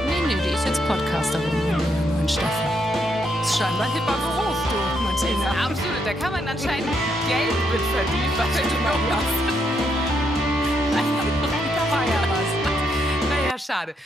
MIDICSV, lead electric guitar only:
0, 0, Header, 1, 2, 480
1, 0, Start_track
1, 0, Tempo, 570342
1, 75, Time_signature, 4, 2, 24, 8
1, 11368, End_track
2, 0, Start_track
2, 0, Title_t, "Lead electric guitar"
2, 0, Program_c, 0, 29
2, 0, Note_on_c, 0, 74, 84
2, 101, Note_off_c, 0, 74, 0
2, 101, Note_on_c, 0, 72, 93
2, 205, Note_off_c, 0, 72, 0
2, 214, Note_on_c, 0, 74, 90
2, 328, Note_off_c, 0, 74, 0
2, 328, Note_on_c, 0, 72, 96
2, 438, Note_off_c, 0, 72, 0
2, 451, Note_on_c, 0, 69, 83
2, 557, Note_off_c, 0, 69, 0
2, 567, Note_on_c, 0, 69, 103
2, 1492, Note_off_c, 0, 69, 0
2, 2007, Note_on_c, 0, 76, 94
2, 2011, Note_on_c, 0, 81, 94
2, 2233, Note_off_c, 0, 76, 0
2, 2234, Note_off_c, 0, 81, 0
2, 2243, Note_on_c, 0, 76, 75
2, 2248, Note_on_c, 0, 81, 85
2, 2462, Note_off_c, 0, 76, 0
2, 2474, Note_off_c, 0, 81, 0
2, 2486, Note_on_c, 0, 76, 85
2, 2494, Note_on_c, 0, 81, 92
2, 2704, Note_off_c, 0, 76, 0
2, 2718, Note_off_c, 0, 81, 0
2, 2731, Note_on_c, 0, 79, 90
2, 2737, Note_on_c, 0, 84, 95
2, 2947, Note_off_c, 0, 79, 0
2, 2959, Note_off_c, 0, 84, 0
2, 2974, Note_on_c, 0, 79, 78
2, 2979, Note_on_c, 0, 84, 90
2, 3189, Note_off_c, 0, 79, 0
2, 3200, Note_off_c, 0, 84, 0
2, 3217, Note_on_c, 0, 79, 66
2, 3222, Note_on_c, 0, 84, 72
2, 3431, Note_off_c, 0, 79, 0
2, 3440, Note_off_c, 0, 84, 0
2, 3457, Note_on_c, 0, 81, 85
2, 3461, Note_on_c, 0, 86, 98
2, 3670, Note_off_c, 0, 81, 0
2, 3681, Note_off_c, 0, 86, 0
2, 3692, Note_on_c, 0, 81, 80
2, 3703, Note_on_c, 0, 86, 84
2, 3908, Note_off_c, 0, 81, 0
2, 3923, Note_off_c, 0, 86, 0
2, 3937, Note_on_c, 0, 81, 82
2, 3943, Note_on_c, 0, 86, 81
2, 4151, Note_off_c, 0, 81, 0
2, 4161, Note_off_c, 0, 86, 0
2, 4179, Note_on_c, 0, 84, 100
2, 4634, Note_off_c, 0, 84, 0
2, 5785, Note_on_c, 0, 62, 70
2, 5832, Note_on_c, 0, 64, 96
2, 5840, Note_off_c, 0, 62, 0
2, 6328, Note_off_c, 0, 64, 0
2, 6331, Note_on_c, 0, 67, 120
2, 6771, Note_off_c, 0, 67, 0
2, 6806, Note_on_c, 0, 66, 96
2, 7281, Note_off_c, 0, 66, 0
2, 7291, Note_on_c, 0, 66, 105
2, 7529, Note_off_c, 0, 66, 0
2, 7532, Note_on_c, 0, 64, 96
2, 8249, Note_off_c, 0, 64, 0
2, 8259, Note_on_c, 0, 64, 102
2, 8495, Note_off_c, 0, 64, 0
2, 8495, Note_on_c, 0, 62, 83
2, 9413, Note_off_c, 0, 62, 0
2, 9701, Note_on_c, 0, 64, 95
2, 10173, Note_off_c, 0, 64, 0
2, 10176, Note_on_c, 0, 67, 120
2, 10651, Note_off_c, 0, 67, 0
2, 10655, Note_on_c, 0, 67, 99
2, 10747, Note_off_c, 0, 67, 0
2, 10747, Note_on_c, 0, 66, 99
2, 11368, Note_off_c, 0, 66, 0
2, 11368, End_track
0, 0, End_of_file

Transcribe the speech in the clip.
Nee, nee, die ist jetzt Podcasterin in der neuen Staffel. Ist scheinbar hipper Beruf, du, Martina. Ist absolut. Da kann man anscheinend Geld mit verdienen. Was Könnte man, ja. Leider noch Da war ja was. Naja, schade.